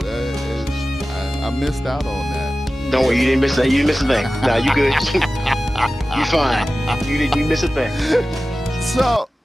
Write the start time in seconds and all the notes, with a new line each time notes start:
0.00 C#2 C#4 C#5, kick, ride
0.33 G#4, snare, ride
0.67 C#2 C#4 D#5, ride
1.00 C#2 G#4 F5, snare, ride
1.33 C#4, ride
1.66 B1 G#4, kick, ride
2.00 C#2 G#3 G#5, kick, ride
2.33 G#4, ride
2.66 C#2 C#4 C#5, kick, ride
3.00 C#2 G#4, snare
3.19 snare
3.34 C#4
3.52 snare
3.67 F#1 G#4, snare
3.85 snare
4.01 G#1 A#2 B2 G#3 G#4 F#5, kick, ride
4.34 D#4, ride
4.52 G#5
4.67 G#1 B4 A#5, ride
5.01 G#1 D#4, snare, ride
5.19 B5
5.34 B4 G#5, ride
5.67 F#1 D#4, kick, ride
5.87 A#5
6.00 G#1 D#3 B3 G#5, kick, ride
6.34 D#4, ride
6.53 E5
6.67 G#1 B4 D#5, ride
7.00 G#1 D#4, snare, ride
7.33 B4, ride
7.66 G#1 D#4, kick, ride
7.99 A#1 E3 A#3 F#4 C#5, kick, ride
8.32 E4, snare, ride
8.52 E5
8.65 A#1 A#4 D#5, ride
8.99 A#1 E4 E5, snare, ride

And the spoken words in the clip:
That is, I, I missed out on that. Don't worry, you didn't miss that. You didn't miss a thing. No, you good. you fine. You did. You miss a thing. So